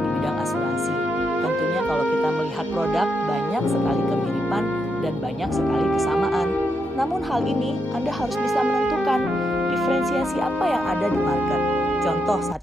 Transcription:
Already playing: G#2 D#3 G#3 A#3 C4 D#4 F4 A#4
0.54 F4
1.46 C5
1.80 A#4
2.73 G#4
3.59 A#2 C#3 F3 G#3 C4
3.64 C#4 G4
4.26 F4
5.43 D#2 D#3
5.48 D#3 G3 C#4 E4 G4
5.55 E4
6.43 A#4
6.91 G4
7.32 G#2 D#3 G#3 C4 A#4
7.39 A#3 C4
7.43 G5
8.31 G4 G#4
8.96 G4
9.22 F3 C4 D#4 G#4 C5
9.27 F4
10.23 D#4
11.10 D2 D3 F3 C4 D4 F4 G#4
11.16 G#4

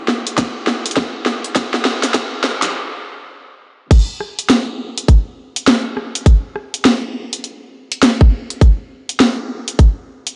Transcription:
0.08 snare
0.27 closed hi-hat
0.38 kick, snare, closed hi-hat
0.67 snare
0.86 closed hi-hat
0.91 closed hi-hat
0.97 kick, snare
1.26 snare
1.44 closed hi-hat
1.55 kick, snare, closed hi-hat
1.74 snare
1.85 snare
2.03 snare, closed hi-hat
2.14 kick, snare, closed hi-hat
2.44 snare
2.62 snare, closed hi-hat
3.91 kick, closed hi-hat, crash
4.20 cross-stick
4.39 closed hi-hat
4.50 snare, closed hi-hat
4.98 closed hi-hat
5.08 kick, closed hi-hat
5.56 closed hi-hat
5.67 snare, closed hi-hat
5.97 cross-stick
6.15 closed hi-hat
6.26 kick, closed hi-hat
6.56 cross-stick
6.74 closed hi-hat
6.85 snare, closed hi-hat
7.33 closed hi-hat
7.44 closed hi-hat
7.92 closed hi-hat
8.03 snare, closed hi-hat
8.21 kick
8.50 closed hi-hat
8.61 kick, closed hi-hat
9.09 closed hi-hat
9.20 snare, closed hi-hat
9.68 closed hi-hat
9.79 kick, closed hi-hat
10.27 closed hi-hat

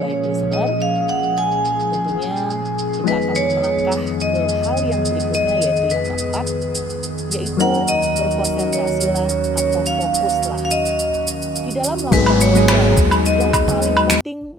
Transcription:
Already playing: A#2 F3 G#3 A#3 C#4 G#4 C#5
0.10 shaker
0.24 shaker
0.38 shaker
0.52 D#5, shaker
0.66 shaker
0.80 F5, shaker
0.95 shaker
1.08 F#5, shaker
1.23 shaker
1.37 G#5, shaker
1.51 shaker
1.65 shaker
1.80 shaker
1.93 shaker
2.08 shaker
2.22 shaker
2.37 shaker
2.50 shaker
2.65 shaker
2.79 shaker
2.93 shaker
3.04 F2 D#3 F3 G#3 B3 D#4, shaker
3.08 G#4 B4
3.22 shaker
3.35 C#5, shaker
3.50 shaker
3.64 shaker
3.78 shaker
3.92 shaker
4.07 shaker
4.20 D#5, shaker
4.35 shaker
4.49 shaker
4.63 shaker
4.77 shaker
4.92 shaker
5.05 shaker
5.20 shaker
5.34 D#5, shaker
5.48 shaker
5.62 shaker
5.76 shaker
5.90 B4, shaker
6.05 shaker
6.18 shaker
6.33 shaker
6.47 shaker
6.61 shaker
6.75 shaker
6.90 shaker
7.03 shaker
7.18 shaker
7.31 shaker
7.46 shaker
7.57 D#2 D#3 F#3 A#3 C#4 D#4 F#4 F#5, shaker
7.62 A#4
7.74 shaker
7.88 D#5, shaker
8.03 shaker
8.16 shaker
8.31 shaker
8.45 shaker
8.59 shaker
8.73 C#5, shaker
8.87 shaker
9.01 shaker
9.16 shaker
9.29 shaker
9.44 shaker
9.57 C#5, shaker
9.72 shaker
9.86 F5, shaker
10.01 shaker
10.14 shaker
10.29 shaker
10.43 shaker
10.58 shaker
10.65 F5
10.71 D#5, shaker
10.86 shaker
10.99 shaker
11.14 shaker
11.27 shaker
11.42 shaker
11.56 shaker
11.70 shaker
11.84 shaker
11.99 shaker
12.11 G#1 F#3 G#3 B3 D#4 F#4 G#4 B4, kick, downlifter, shaker
12.26 low woodblock
12.41 C#5, shaker
12.53 F#3 G#3 B3 D#4, shaker
12.57 G#4
12.68 finger snap, low woodblock, shaker
12.97 D#2, kick, shaker
13.11 high bongo, low woodblock, shaker
13.26 D#5, shaker
13.40 shaker
13.53 kick, low woodblock, shaker
13.68 low conga, shaker
13.82 shaker
13.97 low woodblock
14.10 finger snap, high bongo, high conga, shaker

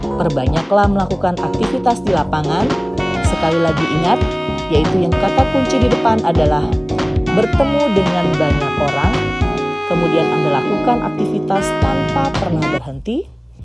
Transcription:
Already playing: G#3 C#4 F4 B4
0.03 C#2 G#3 C#4 F4 A#4, closed hi-hat
0.11 B4
0.30 closed hi-hat
0.46 B1, kick, closed hi-hat
0.57 snare, clap, closed hi-hat
0.84 C#2, kick, closed hi-hat
1.00 F1, closed hi-hat
1.10 F#1, closed hi-hat
1.37 F#3 C#4 F4 A#4, closed hi-hat
1.54 F1, closed hi-hat
1.64 snare, clap, closed hi-hat
1.90 muted slap bass stroke, closed hi-hat
2.07 F#1, snare, closed hi-hat
2.17 F#1, closed hi-hat
2.44 F#3 C#4 F4 G#4, closed hi-hat
2.60 F1, snare, closed hi-hat
2.71 F#3 C#4 F4 A#4, snare, clap, closed hi-hat
2.98 F#1 F#3 C#4 F4 F#4 A#4, closed hi-hat
3.14 B1 F4, closed hi-hat
3.24 C#2 D#4, kick, closed hi-hat, crash
3.51 C#4, closed hi-hat
3.67 C#2, closed hi-hat
3.78 F#4, muted slap bass stroke, snare, clap, closed hi-hat
3.94 C#3 D#3 B3 C#4 F#4
4.05 D#4, closed hi-hat
4.21 C#2, kick, snare, closed hi-hat
4.31 closed hi-hat
4.48 C#2
4.58 closed hi-hat
4.75 B1, kick, closed hi-hat
4.85 G#1 D#3 B3 C#4 F#4, snare, clap, closed hi-hat
5.12 F1 D#4, kick, closed hi-hat
5.28 D#3 B3 C#4 F#4, closed hi-hat
5.39 F#1, kick, closed hi-hat
5.65 D#3 A#3 C#4 F#4, closed hi-hat
5.82 F#1, kick, closed hi-hat
5.92 D#3 A#3 C#4 F#4, muted slap bass stroke, snare, clap, closed hi-hat
6.09 F#2
6.18 closed hi-hat
6.35 A#1 D#3 A#3 C#4 F#4, kick, snare, closed hi-hat
6.46 muted slap bass stroke, kick, closed hi-hat
6.63 A#1
6.72 kick, closed hi-hat
6.89 G#1 D#3 A#3 C#4 F#4, closed hi-hat
6.99 F#1, snare, clap, closed hi-hat
7.16 kick
7.26 B1 F#4, closed hi-hat
7.42 F4, closed hi-hat
7.53 C#2 D#4, kick, closed hi-hat
7.80 closed hi-hat
7.96 C#2, closed hi-hat
8.07 muted slap bass stroke, snare, clap, closed hi-hat
8.23 C#3 D#3 B3 C#4 F#4
8.34 F#4, closed hi-hat
8.50 C#2, kick, snare, closed hi-hat
8.61 G#4, closed hi-hat
8.77 C#2
8.88 F#4, closed hi-hat
9.04 B1, kick, closed hi-hat
9.13 G#1 D#3 B3 C#4 F#4, snare, clap, closed hi-hat
9.41 A#1 G#4, kick, closed hi-hat
9.57 D#3 B3 C#4 G#4, closed hi-hat
9.93 D#3 G#3 B3 F#4
10.21 D#3 G#3 B3 F#4
10.64 D#3 G#3 B3 D4
10.72 D#4
11.17 D#3 G#3 B3 F#4
11.55 D#4
11.82 G#1 D#3 F#3 G#3 B3 F#4, kick, closed hi-hat, tambourine
12.09 G#1, closed hi-hat
12.25 closed hi-hat
12.35 G#1, snare, clap, closed hi-hat, tambourine
12.51 D#3 F#3 G#3 A#3 D#4
12.58 B3, closed hi-hat, tambourine
12.62 F#4

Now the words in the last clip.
perbanyaklah melakukan aktivitas di lapangan. Sekali lagi ingat, yaitu yang kata kunci di depan adalah bertemu dengan banyak orang, kemudian Anda lakukan aktivitas tanpa pernah berhenti,